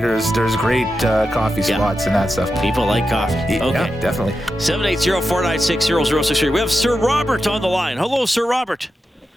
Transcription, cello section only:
Already playing: A2
0.24 A2
0.62 A2
1.00 A2
1.40 A2
1.77 A2
2.16 B2
2.53 B2
2.91 B2
3.28 E2
3.68 E2
4.07 E2
4.48 A2

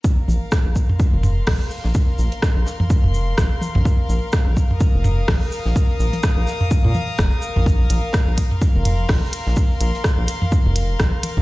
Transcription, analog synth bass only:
0.28 A#1
0.66 A#1
1.13 F1
1.47 A#1
1.85 A#1
2.19 A#1
2.56 A#1
3.04 F1
3.38 A#1
3.75 A#1
4.09 A#1
4.47 A#1
4.94 F1
5.28 A#1
5.66 A#1
6.00 A#1
6.37 A#1
6.85 A#2
7.19 F1
7.56 A#1
7.90 A#1
8.28 A#1
8.75 F1
9.09 A#1
9.47 A#1
9.81 A#1
10.18 A#1
10.66 F1
11.00 A#1
11.37 A#1

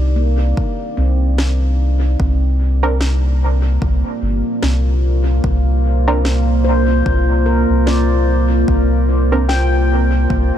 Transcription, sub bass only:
Already playing: C2
0.98 C2
2.20 C2
3.82 C2
4.22 G1
4.63 C2
5.44 C2
7.06 C2
7.69 C2
8.68 C2
10.30 C2

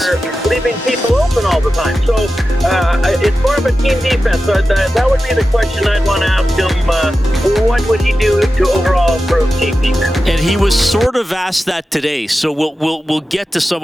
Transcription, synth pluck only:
0.23 E4 A#4 C5 E5
0.45 E4 A#4 C5 E5
1.09 C4 F4 G#4 C5
1.52 C4 F4 G#4 C5
1.85 C4 F4 G#4 C5
2.17 C4 F4 G#4 C5
2.50 C4 F4 G#4 C5
2.71 C4 F4 G#4 C5
2.93 C4 F4 G#4 C5
3.25 C4 F4 G#4 C5
3.57 A#3 D#4 F4 A#4
3.79 A#3 D#4 F4 A#4
4.11 G3 C4 D#4 G4
4.33 C4 F4 G#4 C5
4.55 E4 A#4 C5 E5
4.98 E4 A#4 C5 E5
5.30 E4 A#4 C5 E5
5.63 E4 A#4 C5 E5
5.95 E4 A#4 C5 E5
6.16 E4 A#4 C5 E5
6.38 E4 A#4 C5 E5
6.70 E4 A#4 C5 E5
7.03 C#4 G4 A#4 C#5
7.24 C4 E4 G4 C5
7.57 A#3 E4 G4 A#4
7.78 G#3 C4 E4 G#4
8.00 C4 F4 G#4 C5
8.43 C4 F4 G#4 C5
8.75 C4 F4 G#4 C5
9.08 C4 F4 G#4 C5
9.40 C4 F4 G#4 C5
9.62 C4 F4 G#4 C5
9.83 C4 F4 G#4 C5
10.16 C4 F4 G#4 C5
10.48 A#3 D#4 F4 A#4
10.70 A#3 D#4 F4 A#4
11.02 G3 C4 D#4 G4

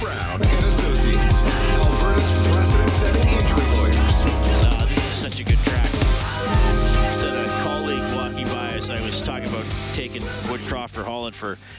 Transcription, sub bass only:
0.43 F1
1.40 F1
1.57 D#1
2.10 F2
3.05 C#2
3.23 C#2
4.19 C#2
4.36 B1
6.02 F1
6.54 F1

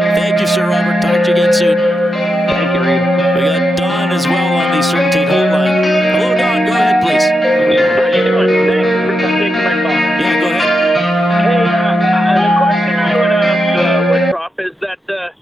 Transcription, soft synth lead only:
Already playing: D#5
0.74 F5
1.08 C5
2.15 D#5
2.50 C#5
4.97 C#5
5.32 D#5
6.39 F5
6.74 F#5
7.10 D#5
7.44 C5
8.16 A#4
10.62 D#5
10.97 F5
12.04 F#5
12.39 G#5
12.75 F5
13.10 D#5
13.80 C#5

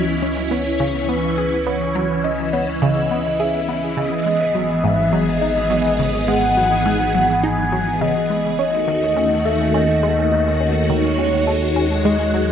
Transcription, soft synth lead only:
Already playing: D#5
0.51 C#5
1.08 B4
1.66 C#5
2.24 D#5
2.53 C#5
2.82 D#5
3.39 E5
3.97 D#5
4.83 E5
5.12 D#5
6.28 F#5
7.43 G#5
8.01 D#5
8.59 D#5
9.45 E5
9.74 D#5
10.90 C#5
12.05 D#5

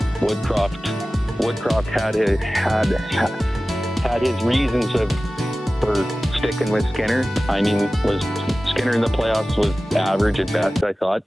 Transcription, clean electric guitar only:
Already playing: E4 G4 A4 D5
0.57 muted clean electric guitar stroke
0.71 muted clean electric guitar stroke
0.85 E4 G4 A4 D5
1.13 muted clean electric guitar stroke
1.42 E4 G4 A4 D5
1.85 E4 G4 A4 D5
2.98 muted clean electric guitar stroke
3.12 E4 F#4 A4 C#5
3.40 muted clean electric guitar stroke
3.68 E4 F#4 A4 C#5
4.11 E4 F#4 A4 C#5
5.25 muted clean electric guitar stroke
5.38 D4 F#4 A4 B4
5.67 muted clean electric guitar stroke
5.95 D4 F#4 A4 B4
6.38 D4 F#4 A4 D5
7.51 muted clean electric guitar stroke
7.65 D4 F#4 G4 B4
8.21 D4 F#4 G4 B4
8.64 D4 F#4 G4 B4
8.78 D4 E4 G4 A4
9.63 muted clean electric guitar stroke
9.78 muted clean electric guitar stroke
9.91 D4 E4 G4 A4
10.19 muted clean electric guitar stroke
10.47 D4 E4 G4 A4

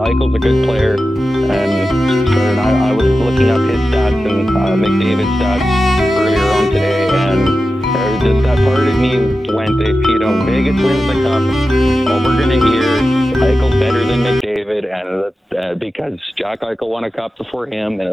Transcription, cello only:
0.42 C4
1.17 C4
1.53 E4
1.91 C4
2.27 B3
2.64 C4
3.01 C4
3.74 B3
4.11 A3
4.49 G3
4.86 G3
5.04 C4
5.24 B3
5.61 F#4
5.99 E4
6.36 F#4
6.73 E4
7.10 D4
7.29 C4
7.83 B3
8.21 A3
8.39 B3
10.24 A3
10.43 G3
10.79 D4
11.16 C4
11.53 D4
11.70 C4
12.07 B3
12.45 C4
12.81 D4
13.00 C4
13.37 B3

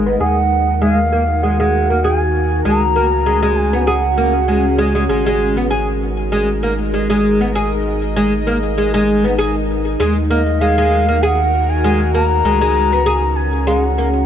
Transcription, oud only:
0.06 B3
0.20 G#4
0.82 G#3
1.12 A#3
1.43 G#3
1.60 G#3
1.90 A#3
2.04 G#4
2.65 G#3
2.96 A#3
3.26 G#3
3.43 G#3
3.73 B3
3.87 G#4
4.18 A#3
4.48 G#3
4.78 G#3
4.95 G#3
5.09 G#3
5.26 G#3
5.57 B3
5.71 G#4
6.32 G#3
6.63 A#3
6.94 G#3
7.10 G#3
7.41 B3
7.55 G#4
8.16 G#3
8.47 A#3
8.78 G#3
8.94 G#3
9.24 B3
9.39 G#4
10.00 G#3
10.30 A#3
10.61 G#3
10.78 G#3
11.09 A#3
11.23 G#4
11.84 G#3
12.15 A#3
12.45 G#3
12.61 G#3
12.92 B3
13.06 G#4
13.67 G#3
13.98 A#3

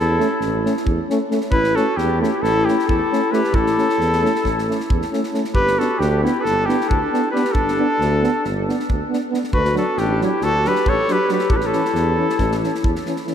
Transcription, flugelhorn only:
Already playing: A4
1.51 B4
1.76 A4
1.97 G4
2.21 G4
2.42 A4
2.65 G4
2.87 A4
3.32 B4
3.55 A4
5.55 B4
5.79 A4
5.99 G4
6.24 G4
6.39 A4 B4
6.66 G4
6.89 A4
7.31 B4
7.52 A4
9.54 B4
9.78 A4
9.99 G4
10.24 G4
10.43 A4
10.67 B4
10.89 C#5
11.12 B4
11.32 B4
11.51 A4
11.56 B4
11.66 A4

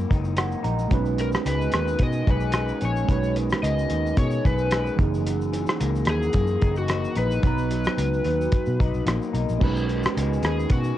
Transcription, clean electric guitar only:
Already playing: F#2 E3 A#3
0.10 D#4
0.37 A#3
0.63 D#4
0.90 B2
1.18 D#3
1.45 G#3
1.72 D#3
2.00 G#3
2.27 C#4
2.55 G#3
2.81 C#4
3.09 B2
3.36 D#3
3.64 G#3
3.90 D#3
4.17 G#3
4.44 C#4
4.72 G#3
5.00 F#2
5.26 F#2
5.53 E3
5.80 A#3
6.08 E3
6.35 A#3
6.62 D#4
7.16 D#4
7.43 B2
7.70 F#3
8.25 F#3
8.80 D#4
9.06 A#3
9.34 D#4
9.61 B2
9.88 D#3
10.15 G#3
10.43 D#3
10.70 G#3

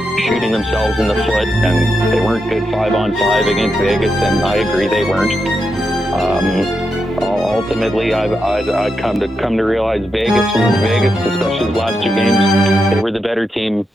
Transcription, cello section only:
Already playing: G4
0.55 A4
1.43 F4
3.17 G4
4.03 F4
4.89 E4
5.75 F4
7.51 F4
8.43 E4
10.27 G#3
10.57 A#3
10.72 G3
10.86 G#3
11.00 G3
11.14 F3
11.45 C#3
11.59 D#3
11.73 F3
11.89 G#3
12.02 G3

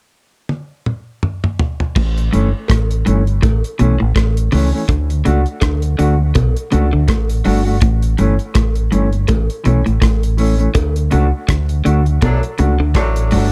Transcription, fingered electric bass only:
1.97 A1
2.35 G1
2.70 A1
3.08 G1
3.44 A1
3.81 B1
4.02 A1
4.17 A1
4.54 C#2
4.89 D2
5.27 C#2
5.63 D2
6.00 D2
6.36 B1
6.74 C#2
6.94 D2
7.09 A1
7.47 G1
7.83 A1
8.20 G1
8.56 A1
8.93 G1
9.30 A1
9.66 B1
9.87 A1
10.03 A1
10.76 D2
11.14 C#2
11.49 D2
11.87 D2
12.23 B1
12.59 C#2
12.80 D2
12.96 A1
13.33 G1

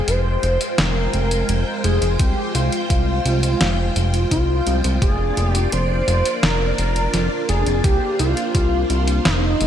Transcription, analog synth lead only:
0.08 C5
0.79 A#4
1.84 G#4
2.20 G4
2.55 F4
4.31 F4
5.02 G#4
5.49 G4
5.73 C5
6.43 A#4
7.49 G#4
7.84 G4
8.20 F4
9.33 D#4

